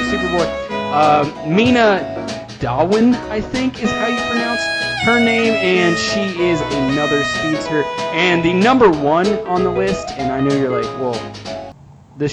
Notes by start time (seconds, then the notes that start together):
Already playing: B3 D#5
0.06 C#2 C#3 E3 G#3 B3 C#4 E4 G#4, brush sweep
0.38 C#3 E3 G#3 B3 C#4 G#4 C#5, snare, hi-hat pedal
0.69 G#1 C#3 E3 G#3 B3 C#4 G#4 B4, brush sweep
1.01 C#3 E3 G#3 B3 C#4 F#4 G#4, snare, hi-hat pedal
1.22 snare
1.33 C#2 C#3 E3 A#3 C#4 F#4, brush sweep
1.53 F#3 A#3 C#4 E4
1.65 C#3 E3 A#3 C#4 F#4, snare, hi-hat pedal
1.83 F#3 A#3 C#4 F#4
1.96 G#1 C#3 E3 A#3 C#4 F#4, brush sweep
2.16 F#3 A#3 C#4 E4
2.27 A#1 C#3 E3 A#3 C#4 F#4, snare, hi-hat pedal
2.48 snare
2.59 B1 B2 F#3 B3 D#4 F#4, brush sweep
2.91 B1 B2 F#3 B3 D#4 F#4, snare, hi-hat pedal
3.11 F#3 B3 D#4 F#4, snare
3.22 C#2 B2 F#3 B3 D#4 F#4, brush sweep
3.54 D#2 B2 F#3 B3 D#4 F#4, snare, hi-hat pedal
3.75 snare
3.84 E2 E3 B3 D#4 G#4 D#5, brush sweep
4.17 E3 B3 D#4 G#4, snare, hi-hat pedal
4.36 B3 E4 G#4 D#5 G#5, snare
4.49 C#2 E3 B3 D#4 G#4, brush sweep
4.80 B1 E3 B3 D#4 G#4, snare, hi-hat pedal
4.99 C#4 F#5
5.11 A1 C#3 E3 A3 C#4 G#4, brush sweep
5.37 B3 D#5
5.42 C#3 E3 A3 C#4 G#4 E5, snare, hi-hat pedal
5.64 A3 C#4 E4 G#4
5.74 G#1 C#3 E3 A3 C#4 G#4 D#5, brush sweep
6.07 A1 C#3 E3 A3 C#4 G#4, snare, hi-hat pedal
6.27 snare
6.36 B1 B2 F#3 B4, brush sweep
6.40 A3 D#4 F#4
6.59 B3 D#4 F#4 A4
6.70 B2 F#3 A3 D#4 F#4, snare, hi-hat pedal
6.88 B3 D#5, snare
7.01 F#1 B2 F#3 A3 D#4 F#4, brush sweep
7.34 B2 F#3 A3 D#4 F#4, snare, hi-hat pedal
7.52 A3 B3 D#4 E4 G#4 C#5, snare
7.65 E2 E3 G#3 B3 D#4 G#4 B4, brush sweep
7.97 E3 B3 D#4 G#4, snare, hi-hat pedal
8.19 B3 D#4 E4 G#4
8.29 B1 E3 B3 D#4 G#4, brush sweep
8.61 E3 B3 D#4 G#4, snare, hi-hat pedal
8.92 E2 E3 B3 D#4 G#4, brush sweep, snare
9.23 C#2 E3 B3 D#4 G#4 A4, snare, hi-hat pedal
9.44 G4, muted upright bass stroke
9.55 B1 E3 B3 D#4 G#4, brush sweep, snare
9.76 B4
9.86 D#2 E3 B3 D#4 G#4 D#5, snare, hi-hat pedal
10.07 F#5, snare
10.18 C#2 C#3 G#3 B3 F4 G#4 F5, brush sweep, snare
10.39 D#5
10.49 B1 C#3 G#3 B3 F4 G#4 C#5, snare, hi-hat pedal
10.70 G#4
10.81 A1 C#3 G#3 B3 F4 G#4, brush sweep, snare
11.12 G#1 C#3 G#3 B3 F4 G#4, snare, hi-hat pedal
11.34 snare
11.44 F#1 C#3 E3 A3 C#4 F#4, brush sweep, snare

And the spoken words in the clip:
Superboy. Uh, Mina Darwin, I think, is how you pronounce her name, and she is another speedster. And the number one on the list, and I know you're like, well, this